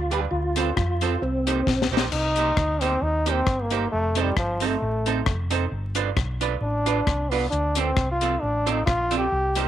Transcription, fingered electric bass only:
0.00 0.25 D2 medium
0.31 0.70 D2 loud
0.77 1.15 F2 medium
1.22 1.60 C2 medium
1.67 1.87 A#1 medium
1.91 2.09 A#1 medium
2.12 2.50 C2 loud
2.57 2.95 D2 medium
3.02 3.40 D#2 loud
3.47 3.85 G1 medium
3.92 4.30 F1 medium
4.36 4.75 G1 medium
4.82 5.20 A1 medium
5.26 5.65 F1 medium
5.71 6.10 G1 medium
6.17 6.55 B1 medium
6.61 7.00 A1 loud
7.07 7.45 C2 medium
7.52 7.90 D2 medium
7.97 8.35 C2 medium
8.43 8.81 A1 loud
8.87 9.26 A#1 medium
9.32 9.68 C2 loud

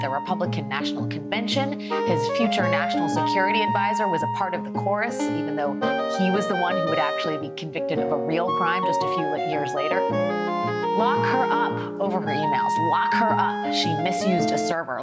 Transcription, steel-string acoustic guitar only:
0.00 0.42 A#2 medium
0.00 0.27 G#3 medium
0.00 0.30 D4 medium
0.27 1.34 G#3 medium
0.45 0.95 A#2 medium
0.45 1.55 G#4 medium
0.80 2.45 D4 medium
0.99 1.49 A#2 medium
1.35 2.41 G#3 medium
1.52 2.02 A#2 medium
2.06 2.56 A#2 medium
2.42 3.48 G#3 medium
2.59 3.09 A#2 medium
2.59 3.64 G#4 medium
2.94 3.64 D4 medium
3.12 3.63 A#2 medium
3.49 4.53 G#3 medium
3.67 4.17 A#2 medium
4.21 4.70 A#2 medium
4.54 5.62 G#3 medium
4.74 5.24 A#2 medium
4.74 5.79 G#4 medium
5.09 5.19 C4 medium
5.19 5.82 D4 soft
5.28 5.77 A#2 medium
5.65 5.82 G#3 medium
5.82 6.31 D#3 medium
5.82 7.95 A#3 medium
5.82 6.69 C#4 medium
5.82 6.88 G4 medium
6.35 6.84 D#3 medium
6.70 7.76 C#4 medium
6.88 7.38 D#3 medium
6.88 7.23 G4 medium
7.24 7.93 G4 medium
7.41 7.91 D#3 medium
7.77 7.93 C#4 medium
7.94 8.44 D#3 medium
7.94 10.10 A#3 medium
7.94 8.82 C#4 medium
7.94 9.00 F#4 medium
8.48 8.98 D#3 medium
8.83 9.89 C#4 medium
9.01 9.51 D#3 medium
9.01 9.35 F#4 medium
9.37 10.06 F#4 medium
9.55 10.05 D#3 medium
9.91 10.07 C#4 medium
10.09 10.59 A#2 medium
10.09 13.60 F3 medium
10.09 10.99 G#3 medium
10.09 11.50 D4 medium
10.09 11.16 G#4 medium
10.62 11.12 A#2 medium
10.99 12.04 G#3 medium
11.15 11.65 A#2 medium
11.15 12.21 G#4 medium
11.51 12.21 D4 medium
11.70 12.19 A#2 medium
12.05 13.11 G#3 medium
12.23 12.73 A#2 medium
12.76 13.26 A#2 medium
13.12 14.19 G#3 medium
13.29 13.79 A#2 medium
13.29 14.35 G#4 medium
13.65 14.34 D4 medium
13.84 14.33 A#2 medium
14.20 14.37 G#3 medium
14.36 14.72 F2 medium
14.36 14.72 F3 medium
14.36 14.72 A3 medium
14.36 14.72 D#4 medium
14.36 14.72 A4 medium

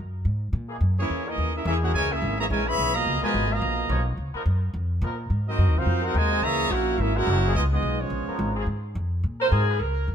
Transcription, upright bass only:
0.00 0.24 F#2 medium
0.25 0.52 G#2 medium
0.53 0.80 A#2 loud
0.81 1.08 F#2 medium
1.10 1.37 E2 medium
1.38 1.65 D#2 medium
1.65 1.93 E2 loud
1.93 2.21 C#2 medium
2.22 2.49 G#1 loud
2.50 2.77 A#1 medium
2.78 3.05 B1 loud
3.06 3.21 C#2 medium
3.23 muted upright bass stroke soft
3.34 3.61 G#1 loud
3.62 3.89 A#1 loud
3.89 4.17 B1 loud
4.17 4.33 C#2 medium
4.34 muted upright bass stroke soft
4.46 4.73 F#2 medium
4.74 5.01 F2 loud
5.02 5.29 A#2 loud
5.30 5.57 G#2 medium
5.58 5.68 F#2 loud
5.68 5.76 D#2 medium
5.76 5.85 C2 medium
5.86 6.13 F2 medium
6.15 6.42 D#2 loud
6.42 6.69 C#2 medium
6.70 6.97 A#1 loud
6.98 7.25 G#1 loud
7.27 7.54 F#1 loud
7.55 7.82 C#2 medium
7.83 8.10 B1 medium
8.10 8.26 A#1 loud
8.27 muted upright bass stroke soft
8.39 8.66 G#1 loud
8.66 8.94 G#2 medium
8.95 9.23 F2 loud
9.24 9.51 A#2 medium
9.52 9.79 G#2 loud
9.79 10.07 C#2 medium
10.08 10.14 F2 medium

